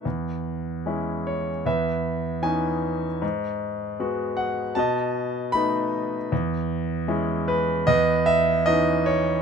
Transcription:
<<
  \new Staff \with { instrumentName = "Grand piano" } { \time 4/4 \key e \major \tempo 4 = 76 << { r4. cis''8 e''4 gis''4 | r4. fis''8 a''4 b''4 | r4. b'8 dis''8 e''8 dis''8 cis''8 | } \\ { r2 b'2 | r2 dis''2 | r2 b'2 | } >> }
  \new Staff \with { instrumentName = "Grand piano" } { \time 4/4 \key e \major e,4 <gis cis' e'>4 e,4 <e b cis' dis'>4 | gis,4 <gis b fis'>4 b,4 <a b dis'>4 | e,4 <gis cis' e'>4 e,4 <e b cis' dis'>4 | }
>>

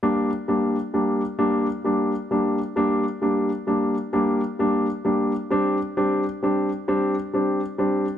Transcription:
\new Staff \with { instrumentName = "Grand piano" } { \time 6/8 \key g \minor \tempo 4. = 44 <g bes d'>8 <g bes d'>8 <g bes d'>8 <g bes d'>8 <g bes d'>8 <g bes d'>8 | <g bes d'>8 <g bes d'>8 <g bes d'>8 <g bes d'>8 <g bes d'>8 <g bes d'>8 | <g c' d'>8 <g c' d'>8 <g c' d'>8 <g c' d'>8 <g c' d'>8 <g c' d'>8 | }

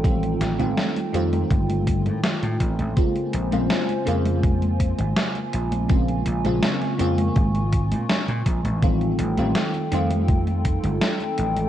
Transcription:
<<
  \new Staff \with { instrumentName = "Ambient pad" } { \time 4/4 \key bes \dorian \tempo 4 = 82 << { <ees' g''>1 | aes''1~ | aes''1 | <ees' g''>1 | } \\ { a'1 | c''1 | des'''1 | a'1 | } >> }
  \new Staff \with { instrumentName = "FM electric piano" } { \time 4/4 \key bes \dorian <ees g a c' f'>8. <ees g a c' f'>8. <ees g a c' f'>2~ <ees g a c' f'>8 | <des aes bes c' f'>8. <des aes bes c' f'>8. <des aes bes c' f'>2~ <des aes bes c' f'>8 | <des aes bes c' f'>8. <des aes bes c' f'>8. <des aes bes c' f'>2~ <des aes bes c' f'>8 | <ees g a c' f'>8. <ees g a c' f'>8. <ees g a c' f'>2~ <ees g a c' f'>8 | }
  \new Staff \with { instrumentName = "Slap bass" } { \clef bass \time 4/4 \key bes \dorian a,,8 a,,16 a,,16 r8 f,8 g,,8. a,16 r16 a,16 a,,16 a,,16 | r8 bes,,16 bes,,16 r8 f,4~ f,16 aes,,16 r8 bes,,8~ | bes,,8 bes,,16 bes,,16 r8 f,8 aes,,8. bes,16 r16 bes,16 bes,,16 a,,16~ | a,,8 a,,16 a,,16 r8 f,4~ f,16 g,,16 r8 a,,8 | }
  \new DrumStaff \with { instrumentName = "Drums" } \drummode { \time 4/4 <cgho hh bd>16 <cgho hh>16 <hh sn>16 <cgho hh>16 <cgho hh sn>16 <cgho hh>16 hh16 <cgho hh>16 <cgho hh bd>16 <cgho hh>16 <hh bd>16 <cgho hh>16 <cgho hh sn>16 <cgho hh>16 <hh bd>16 <cgho hh>16 | <cgho hh bd>16 <cgho hh>16 hh16 <cgho hh>16 <cgho hh sn>16 <cgho hh>16 hh16 <cgho hh>16 <cgho hh bd>16 <cgho hh>16 <hh bd>16 <cgho hh>16 <cgho hh sn>16 <cgho hh>16 hh16 <cgho hh>16 | <cgho hh bd>16 <cgho hh>16 hh16 <cgho hh>16 <cgho hh sn>16 <cgho hh sn>16 hh16 <cgho hh>16 <cgho hh bd>16 <cgho hh>16 <hh bd>16 <cgho hh>16 <cgho hh sn>16 <cgho hh>16 <hh bd>16 <cgho hh>16 | <cgho hh bd>16 <cgho hh>16 hh16 <cgho hh>16 <cgho hh sn>16 <cgho hh>16 hh16 <cgho hh>16 <cgho hh bd>16 <cgho hh>16 <hh bd>16 <cgho hh>16 <cgho hh sn>16 <cgho hh>16 hh16 <cgho hh>16 | }
>>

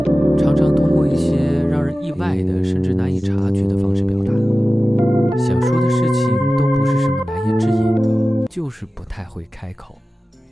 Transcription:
<<
  \new Staff \with { instrumentName = "Tonewheel organ" } { \time 12/8 \key d \mixolydian \tempo 4. = 57 d'2. r2. | r4 f'8 a'8 <b' c''>2~ <b' c''>16 a'8 f'8 c'8. | }
  \new Staff \with { instrumentName = "Tonewheel organ" } { \clef bass \time 12/8 \key d \mixolydian <e fis c'>4. <e fis c'>8 r1 | <cis g b>4. r1 r8 | }
  \new Staff \with { instrumentName = "Tuba" } { \clef bass \time 12/8 \key d \mixolydian d,4. e,4 r8 fis,4. g,4. | a,4. b,4. cis4 r8 a,4. | }
>>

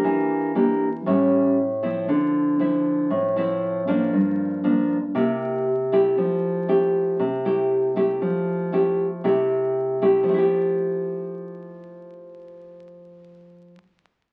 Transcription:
\new Staff \with { instrumentName = "Nylon-string guitar" } { \time 4/4 \key f \major \tempo 4 = 117 << { <bes d' g'>4 <bes d' g'>8 r8 <g cis' e'>4 r8 <f c' e'>8~ | <f c' e'>4 <f c' e'>4. <f c' e'>4 <f bes d'>8~ | <f bes d'>4 <f bes d'>8 r8 <bes e' g'>4 r8 <a e' g'>8~ | <a e' g'>4 <a e' g'>4 r8 <a e' g'>4 <a e' g'>8~ |
<a e' g'>4 <a e' g'>8 r8 <a e' g'>4. <a e' g'>8~ | <a e' g'>4 r2. | r1 | } \\ { e2 a,2 | d2 a,2 | g,2 c2 | f2 c2 |
f2 c2 | <f a e' g'>1~ | <f a e' g'>1 | } >> }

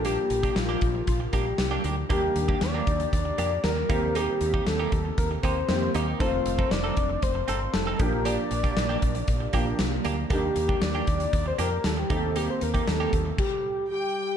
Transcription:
<<
  \new Staff \with { instrumentName = "Violin section" } { \time 4/4 \key c \dorian \tempo 4 = 117 r1 | r1 | r1 | r1 |
r1 | r1 | r2. g''4 | }
  \new Staff \with { instrumentName = "Soft synth lead" } { \time 4/4 \key c \dorian g'4 f'4 f'8 g'4 r8 | g'4 d''4 d''4 bes'4 | g'4 a'4 bes'8 c''4 r8 | c''4 d''4 c''8 c''8 a'8 bes'8 |
d''2. r4 | g'4 d''4 d''16 c''16 bes'8 a'16 g'16 a'8 | g'16 c''16 bes'8 a'4 g'4 g'4 | }
  \new Staff \with { instrumentName = "Clean electric guitar" } { \time 4/4 \key c \dorian <bes d' g'>16 r8 <bes d' g'>16 r16 <bes d' g'>16 r4 <bes d' g'>16 r8 <bes d' g'>16 <bes d' g'>16 r16 | <bes d' g'>16 r8 <bes d' g'>16 r16 <bes d' g'>16 r4 <bes d' g'>16 r8. <bes ees' g'>16 r16 | <bes ees' g'>16 r8 <bes ees' g'>16 r16 <bes ees' g'>16 r4 <bes ees' g'>16 r8. <bes ees' g'>16 <bes ees' g'>16 | <c' ees' a'>16 r8 <c' ees' a'>16 r16 <c' ees' a'>16 r4 <c' ees' a'>16 r8 <c' ees' a'>16 r8 |
<bes d' g'>16 r8 <bes d' g'>16 r16 <bes d' g'>16 r4 <bes d' g'>16 r8. <bes d' g'>16 r16 | <bes d' g'>16 r8 <bes d' g'>16 r16 <bes d' g'>16 r4 <bes d' g'>16 r8. <bes ees' g'>16 r16 | <bes ees' g'>16 r8 <bes ees' g'>16 r16 <bes ees' g'>16 r2 r8 | }
  \new Staff \with { instrumentName = "Grand piano" } { \time 4/4 \key c \dorian <f bes d' g'>2.~ <f bes d' g'>8 r8 | <ees bes d' g'>2.~ <ees bes d' g'>8 <ees bes c' g'>8~ | <ees bes c' g'>2. <ees bes c' g'>4 | <ees a c' f'>2.~ <ees a c' f'>8 <f bes d' g'>8~ |
<f bes d' g'>2~ <f bes d' g'>8 <f bes d' g'>4. | <ees bes d' g'>2.~ <ees bes d' g'>8 <ees bes c' g'>8~ | <ees bes c' g'>2 r2 | }
  \new Staff \with { instrumentName = "Fretless electric bass" } { \clef bass \time 4/4 \key c \dorian bes,,8 bes,,8 bes,,8 bes,,8 bes,,8 bes,,8 c,8 d,8 | ees,8 ees,8 ees,8 ees,8 ees,8 f,8 ees,8 ees,8~ | ees,8 ees,8 ees,8 ees,8 ees,8 ees,8 f,8 ees,8 | f,,8 f,,8 f,,8 f,,8 f,,8 g,,8 f,,8 bes,,8~ |
bes,,8 bes,,8 bes,,8 bes,,8 bes,,8 bes,,8 c,8 d,8 | ees,8 ees,8 ees,8 ees,8 ees,8 f,8 ees,8 ees,8~ | ees,8 ees,8 ees,8 ees,8 r2 | }
  \new DrumStaff \with { instrumentName = "Drums" } \drummode { \time 4/4 hh8 hh16 <hh bd>16 <hh sn>8 <hh bd>8 <hh bd>8 <hh bd>8 <hh sn>8 hh8 | <hh bd>8 hh16 bd16 <hh sn>8 <hh bd>16 hh16 <hh bd>8 hh8 <hh sn>8 <hh bd>8 | hh8 hh16 bd16 <hh sn>8 <hh bd>8 <hh bd>8 <hh bd>8 <hh sn>8 hh8 | <hh bd>8 hh16 bd16 <hh sn>8 <hh bd>8 <hh bd>8 hh8 <hh sn>8 <hh bd>8 |
hh8 hh16 <hh bd>16 <hh sn>8 <hh bd>16 hh16 <hh bd>8 <hh bd>8 <hh sn>8 hh8 | <hh bd>8 hh16 bd16 <hh sn>8 <hh bd>16 hh16 <hh bd>8 hh8 <hh sn>8 <hh bd>8 | hh8 hh16 <hh bd>16 <hh sn>8 <hh bd>8 <cymc bd>4 r4 | }
>>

